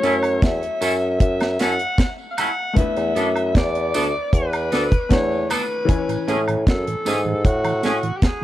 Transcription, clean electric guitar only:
0, 0, Header, 1, 2, 480
1, 0, Start_track
1, 0, Key_signature, 3, "major"
1, 0, Tempo, 780133
1, 1699, Time_signature, 4, 2, 24, 8
1, 5191, End_track
2, 0, Start_track
2, 0, Title_t, "Clean electric guitar"
2, 0, Program_c, 0, 27
2, 19, Note_on_c, 0, 61, 86
2, 25, Note_on_c, 0, 64, 85
2, 28, Note_on_c, 0, 69, 90
2, 83, Note_off_c, 0, 61, 0
2, 85, Note_off_c, 0, 64, 0
2, 87, Note_off_c, 0, 69, 0
2, 498, Note_on_c, 0, 61, 84
2, 504, Note_on_c, 0, 64, 93
2, 507, Note_on_c, 0, 69, 85
2, 562, Note_off_c, 0, 61, 0
2, 565, Note_off_c, 0, 64, 0
2, 567, Note_off_c, 0, 69, 0
2, 982, Note_on_c, 0, 61, 72
2, 987, Note_on_c, 0, 64, 84
2, 989, Note_on_c, 0, 69, 84
2, 1044, Note_off_c, 0, 61, 0
2, 1047, Note_off_c, 0, 64, 0
2, 1048, Note_off_c, 0, 69, 0
2, 1462, Note_on_c, 0, 61, 93
2, 1468, Note_on_c, 0, 64, 86
2, 1472, Note_on_c, 0, 69, 103
2, 1524, Note_off_c, 0, 61, 0
2, 1527, Note_off_c, 0, 64, 0
2, 1529, Note_off_c, 0, 69, 0
2, 1941, Note_on_c, 0, 59, 79
2, 1947, Note_on_c, 0, 62, 91
2, 1951, Note_on_c, 0, 69, 81
2, 2004, Note_off_c, 0, 59, 0
2, 2007, Note_off_c, 0, 62, 0
2, 2009, Note_off_c, 0, 69, 0
2, 2425, Note_on_c, 0, 59, 96
2, 2430, Note_on_c, 0, 62, 91
2, 2434, Note_on_c, 0, 69, 98
2, 2486, Note_off_c, 0, 59, 0
2, 2488, Note_off_c, 0, 62, 0
2, 2490, Note_off_c, 0, 69, 0
2, 2903, Note_on_c, 0, 59, 90
2, 2907, Note_on_c, 0, 62, 85
2, 2910, Note_on_c, 0, 69, 85
2, 2965, Note_off_c, 0, 59, 0
2, 2967, Note_off_c, 0, 62, 0
2, 2968, Note_off_c, 0, 69, 0
2, 3385, Note_on_c, 0, 59, 90
2, 3390, Note_on_c, 0, 62, 99
2, 3394, Note_on_c, 0, 69, 95
2, 3446, Note_off_c, 0, 59, 0
2, 3448, Note_off_c, 0, 62, 0
2, 3450, Note_off_c, 0, 69, 0
2, 3862, Note_on_c, 0, 57, 85
2, 3867, Note_on_c, 0, 61, 88
2, 3871, Note_on_c, 0, 68, 86
2, 3924, Note_off_c, 0, 57, 0
2, 3927, Note_off_c, 0, 61, 0
2, 3929, Note_off_c, 0, 68, 0
2, 4343, Note_on_c, 0, 57, 76
2, 4348, Note_on_c, 0, 61, 82
2, 4353, Note_on_c, 0, 68, 88
2, 4405, Note_off_c, 0, 57, 0
2, 4407, Note_off_c, 0, 61, 0
2, 4410, Note_off_c, 0, 68, 0
2, 4823, Note_on_c, 0, 57, 79
2, 4829, Note_on_c, 0, 61, 81
2, 4833, Note_on_c, 0, 68, 85
2, 4885, Note_off_c, 0, 57, 0
2, 4888, Note_off_c, 0, 61, 0
2, 4890, Note_off_c, 0, 68, 0
2, 5191, End_track
0, 0, End_of_file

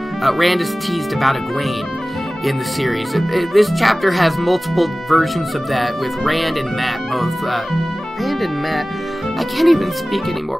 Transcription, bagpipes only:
0, 0, Header, 1, 2, 480
1, 0, Start_track
1, 0, Tempo, 336700
1, 181, Time_signature, 6, 3, 24, 8
1, 14799, End_track
2, 0, Start_track
2, 0, Title_t, "Bagpipes"
2, 0, Program_c, 0, 109
2, 0, Note_on_c, 0, 66, 73
2, 189, Note_off_c, 0, 66, 0
2, 189, Note_on_c, 0, 67, 88
2, 1640, Note_off_c, 0, 67, 0
2, 1640, Note_on_c, 0, 69, 79
2, 2132, Note_off_c, 0, 69, 0
2, 2132, Note_on_c, 0, 72, 91
2, 2372, Note_off_c, 0, 72, 0
2, 2372, Note_on_c, 0, 74, 99
2, 2592, Note_off_c, 0, 74, 0
2, 2592, Note_on_c, 0, 76, 75
2, 2646, Note_off_c, 0, 76, 0
2, 2646, Note_on_c, 0, 72, 75
2, 2825, Note_off_c, 0, 72, 0
2, 2825, Note_on_c, 0, 74, 75
2, 2876, Note_off_c, 0, 74, 0
2, 2876, Note_on_c, 0, 71, 75
2, 3109, Note_off_c, 0, 71, 0
2, 3109, Note_on_c, 0, 69, 85
2, 3234, Note_off_c, 0, 69, 0
2, 3234, Note_on_c, 0, 74, 58
2, 3290, Note_off_c, 0, 74, 0
2, 3290, Note_on_c, 0, 71, 58
2, 3372, Note_off_c, 0, 71, 0
2, 3372, Note_on_c, 0, 69, 72
2, 3522, Note_off_c, 0, 69, 0
2, 3522, Note_on_c, 0, 67, 48
2, 3598, Note_off_c, 0, 67, 0
2, 3598, Note_on_c, 0, 69, 84
2, 4349, Note_off_c, 0, 69, 0
2, 4349, Note_on_c, 0, 71, 78
2, 4411, Note_off_c, 0, 71, 0
2, 4412, Note_on_c, 0, 69, 78
2, 4522, Note_off_c, 0, 69, 0
2, 4522, Note_on_c, 0, 71, 96
2, 5012, Note_off_c, 0, 71, 0
2, 5012, Note_on_c, 0, 74, 82
2, 5239, Note_off_c, 0, 74, 0
2, 5239, Note_on_c, 0, 76, 120
2, 5422, Note_off_c, 0, 76, 0
2, 5422, Note_on_c, 0, 78, 74
2, 5477, Note_off_c, 0, 78, 0
2, 5477, Note_on_c, 0, 74, 74
2, 5704, Note_off_c, 0, 74, 0
2, 5704, Note_on_c, 0, 72, 74
2, 5932, Note_off_c, 0, 72, 0
2, 5932, Note_on_c, 0, 71, 84
2, 7333, Note_off_c, 0, 71, 0
2, 7333, Note_on_c, 0, 78, 88
2, 7380, Note_off_c, 0, 78, 0
2, 7381, Note_on_c, 0, 76, 88
2, 7812, Note_off_c, 0, 76, 0
2, 7812, Note_on_c, 0, 78, 81
2, 7871, Note_off_c, 0, 78, 0
2, 7871, Note_on_c, 0, 74, 81
2, 8045, Note_off_c, 0, 74, 0
2, 8045, Note_on_c, 0, 76, 93
2, 8096, Note_off_c, 0, 76, 0
2, 8096, Note_on_c, 0, 74, 93
2, 8587, Note_off_c, 0, 74, 0
2, 8587, Note_on_c, 0, 71, 75
2, 8811, Note_off_c, 0, 71, 0
2, 8811, Note_on_c, 0, 72, 98
2, 8944, Note_on_c, 0, 76, 81
2, 8945, Note_off_c, 0, 72, 0
2, 8993, Note_off_c, 0, 76, 0
2, 8993, Note_on_c, 0, 74, 81
2, 9137, Note_off_c, 0, 74, 0
2, 9137, Note_on_c, 0, 72, 95
2, 9247, Note_off_c, 0, 72, 0
2, 9247, Note_on_c, 0, 76, 82
2, 9298, Note_off_c, 0, 76, 0
2, 9298, Note_on_c, 0, 74, 82
2, 9505, Note_off_c, 0, 74, 0
2, 9505, Note_on_c, 0, 78, 104
2, 10096, Note_off_c, 0, 78, 0
2, 10096, Note_on_c, 0, 80, 71
2, 10160, Note_off_c, 0, 80, 0
2, 10160, Note_on_c, 0, 72, 71
2, 10236, Note_off_c, 0, 72, 0
2, 10236, Note_on_c, 0, 71, 90
2, 10642, Note_off_c, 0, 71, 0
2, 10642, Note_on_c, 0, 74, 88
2, 10706, Note_off_c, 0, 74, 0
2, 10706, Note_on_c, 0, 72, 88
2, 10885, Note_off_c, 0, 72, 0
2, 10885, Note_on_c, 0, 74, 101
2, 10944, Note_off_c, 0, 74, 0
2, 10944, Note_on_c, 0, 71, 101
2, 11389, Note_off_c, 0, 71, 0
2, 11389, Note_on_c, 0, 74, 71
2, 11452, Note_off_c, 0, 74, 0
2, 11452, Note_on_c, 0, 69, 71
2, 11675, Note_off_c, 0, 69, 0
2, 11675, Note_on_c, 0, 67, 84
2, 13152, Note_off_c, 0, 67, 0
2, 13152, Note_on_c, 0, 69, 75
2, 13370, Note_on_c, 0, 74, 79
2, 13371, Note_off_c, 0, 69, 0
2, 13430, Note_off_c, 0, 74, 0
2, 13430, Note_on_c, 0, 71, 79
2, 13659, Note_off_c, 0, 71, 0
2, 13659, Note_on_c, 0, 72, 91
2, 13870, Note_off_c, 0, 72, 0
2, 13870, Note_on_c, 0, 74, 103
2, 14139, Note_off_c, 0, 74, 0
2, 14139, Note_on_c, 0, 72, 73
2, 14360, Note_off_c, 0, 72, 0
2, 14360, Note_on_c, 0, 71, 81
2, 14530, Note_off_c, 0, 71, 0
2, 14530, Note_on_c, 0, 74, 81
2, 14589, Note_off_c, 0, 74, 0
2, 14589, Note_on_c, 0, 69, 81
2, 14763, Note_off_c, 0, 69, 0
2, 14799, End_track
0, 0, End_of_file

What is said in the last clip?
Uh, Rand is teased about Egwene in the series. It, it, this chapter has multiple versions of that with Rand and Matt both. Uh, Rand and Matt, I can't even speak anymore.